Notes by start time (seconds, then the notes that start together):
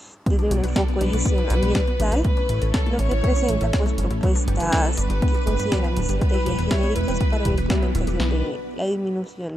0.26 B3 D4 F#4 D5, kick, closed hi-hat
0.39 D4, closed hi-hat
0.51 B1 F#4, closed hi-hat
0.63 B1 B4, closed hi-hat
0.76 A4 D5, kick, snare, closed hi-hat
0.88 B3, closed hi-hat
1.01 B1 D4 B4, closed hi-hat
1.13 B1 F#4, closed hi-hat
1.26 B3, kick, closed hi-hat
1.38 D4, closed hi-hat
1.50 B1 F#4, closed hi-hat
1.63 B1 B4, closed hi-hat
1.75 D5, kick, snare, closed hi-hat
1.87 B3, closed hi-hat
2.00 A1 D4, closed hi-hat
2.12 B1 F#4, closed hi-hat
2.24 A3 C#4 E4 B4 C#5, kick, closed hi-hat
2.37 C#4, closed hi-hat
2.49 A1 E4, closed hi-hat
2.62 A1 A4, closed hi-hat
2.74 A4 C#5, kick, snare, closed hi-hat
2.86 A3, closed hi-hat
2.99 A1 C#4 C#5, closed hi-hat
3.11 A1 E4, closed hi-hat
3.24 A3, kick, closed hi-hat
3.36 C#4, closed hi-hat
3.48 A1 E4, closed hi-hat
3.61 A1 A4, closed hi-hat
3.73 C#5, kick, snare, closed hi-hat
3.86 A3, closed hi-hat
3.98 G1 C#4, closed hi-hat
4.10 A1 E4, closed hi-hat
4.23 G3 B3 D4 B4, kick, closed hi-hat
4.35 D4, closed hi-hat
4.48 G1 G4, closed hi-hat
4.60 G1 B4, closed hi-hat
4.73 A4 D5, kick, snare, closed hi-hat
4.85 B3, closed hi-hat
4.97 G1 D4 B4, closed hi-hat
5.10 G1 G4, closed hi-hat
5.22 B3, kick, closed hi-hat
5.34 D4, closed hi-hat
5.47 G1 G4, closed hi-hat
5.59 G1 B4, closed hi-hat
5.72 D5, kick, snare, closed hi-hat
5.84 B3, closed hi-hat
5.97 D1 D4, closed hi-hat
6.09 G1 G4, closed hi-hat
6.21 B3 E4 B4, kick, closed hi-hat
6.34 E4, closed hi-hat
6.46 E1 G4, closed hi-hat
6.59 E1 B4, closed hi-hat
6.71 C#5 E5, kick, snare, closed hi-hat
6.83 B3, closed hi-hat
6.96 E1 E4 B4, closed hi-hat
7.08 E1 G4, closed hi-hat
7.21 B3, kick, closed hi-hat
7.33 E4, closed hi-hat
7.45 E1 G4, kick, closed hi-hat
7.58 E1 B4, closed hi-hat
7.70 E5, kick, snare, closed hi-hat
7.83 B3, closed hi-hat
7.95 D1 E4, closed hi-hat
8.07 E1 G4, closed hi-hat
8.20 B1 B3 D4 F#4 B4 D5, snare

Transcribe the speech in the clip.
desde un enfoque de gestión ambiental, lo que presenta pues propuestas que consideran estrategias genéricas para la implementación de la disminución